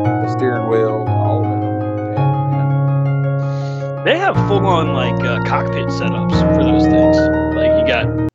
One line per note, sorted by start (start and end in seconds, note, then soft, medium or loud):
0.04 1.11 A#2 medium
0.04 0.38 F#5 medium
0.24 0.71 F#4 soft
0.39 1.12 C#4 soft
0.39 0.88 F#5 soft
0.55 1.11 C#5 soft
0.72 2.17 F#4 soft
0.89 1.42 F#5 soft
1.06 2.17 G#2 soft
1.06 2.15 G#5 medium
1.25 1.79 G#4 soft
1.43 2.19 C4 soft
1.43 1.96 F#5 soft
1.62 2.18 C5 soft
1.81 2.32 G#4 soft
1.97 2.18 F#5 soft
2.16 4.40 C#3 soft
2.16 4.40 G#5 medium
2.33 2.86 G#4 soft
2.52 4.52 C#4 soft
2.52 3.04 F5 soft
2.70 3.22 C#5 soft
2.88 3.41 G#4 soft
3.05 3.60 F5 soft
3.24 3.79 C#5 soft
3.42 3.96 G#4 soft
3.61 4.14 F5 soft
3.80 4.85 C#5 soft
3.97 4.38 G#4 soft
4.15 4.70 F5 soft
4.34 6.39 A#1 medium
4.34 6.39 A#2 medium
4.53 5.86 C#4 soft
4.71 6.40 F5 soft
4.86 5.51 C#5 medium
5.04 5.36 A#5 medium
5.21 6.39 F6 medium
5.37 7.01 A#5 soft
5.52 6.38 C#5 medium
5.69 7.68 A#4 soft
5.87 6.16 C#4 medium
6.02 6.39 F3 soft
6.17 6.38 C#4 soft
6.32 8.29 D#1 medium
6.32 8.29 D#2 medium
6.49 7.85 D#4 soft
6.68 8.29 F#5 medium
6.84 7.50 D#5 medium
7.03 7.32 A#5 medium
7.17 8.29 F#6 medium
7.33 8.29 A#5 medium
7.51 8.29 D#5 medium
7.70 8.29 A#4 soft
7.86 8.17 D#4 medium
8.02 8.29 A#2 medium
8.18 8.29 D#4 soft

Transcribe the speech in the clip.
the steering wheel, all of it. And I'm like, dang man. They have full on like uh, cockpit setups for those things. Like you got Mhm.